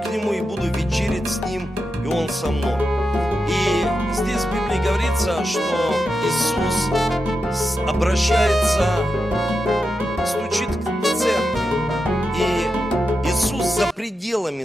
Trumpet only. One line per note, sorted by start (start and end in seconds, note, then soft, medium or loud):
2.64 3.45 G#4 medium
3.50 3.86 G#4 loud
3.84 4.20 F4 medium
4.18 4.54 F#4 loud
4.53 4.69 G#4 loud
4.70 5.34 A#4 medium
5.55 5.74 C#5 loud
5.73 5.89 C5 loud
5.90 6.09 C5 loud
6.07 6.58 A#4 loud
6.59 6.90 A#4 loud
6.93 7.08 A4 loud
7.10 7.18 F4 medium
7.27 7.35 A4 medium
7.44 7.75 A4 medium
8.30 8.49 F5 loud
8.47 8.83 D#5 loud
8.81 9.32 C#5 medium
9.33 9.64 C#5 loud
9.67 9.85 C5 loud
9.83 10.02 A#4 medium
10.00 10.17 C#5 loud
10.17 10.49 C#5 medium
11.04 11.11 C#5 loud
11.21 11.52 C5 loud
11.55 11.87 A#4 loud
11.89 12.08 A#4 loud
12.07 12.25 G#4 medium
12.24 13.43 A4 loud
13.78 13.90 F4 loud